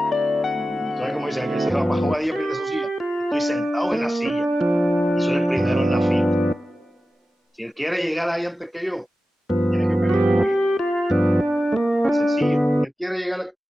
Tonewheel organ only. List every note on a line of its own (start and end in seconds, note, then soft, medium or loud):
0.00 1.68 D3 medium
0.00 1.69 A3 medium
0.00 1.68 C4 medium
0.00 1.69 E4 medium
0.00 1.68 F#4 medium
1.69 2.13 G2 soft
1.69 2.13 F3 soft
1.69 2.13 B3 soft
2.32 2.35 F#4 soft
2.32 2.98 G4 medium
3.00 3.31 F4 medium
3.32 3.95 D4 medium
3.92 3.96 A3 soft
3.97 4.28 A#3 medium
4.26 4.29 C#4 soft
4.30 4.60 D4 medium
4.61 5.57 F3 medium
4.61 6.52 D4 medium
5.57 6.51 G2 soft
5.57 6.52 F3 soft
5.57 6.52 B3 soft
9.49 10.43 G2 soft
9.49 10.43 F3 soft
9.49 10.43 B3 medium
10.09 10.13 F#4 medium
10.14 10.77 G4 medium
10.79 11.11 F4 medium
11.10 11.40 G2 soft
11.10 11.40 F3 soft
11.10 11.40 B3 soft
11.10 11.75 D4 medium
11.72 11.76 A3 medium
11.77 12.08 A#3 medium
12.05 12.09 C#4 medium
12.09 12.41 D4 medium
12.41 12.85 D3 medium
12.41 12.85 B3 medium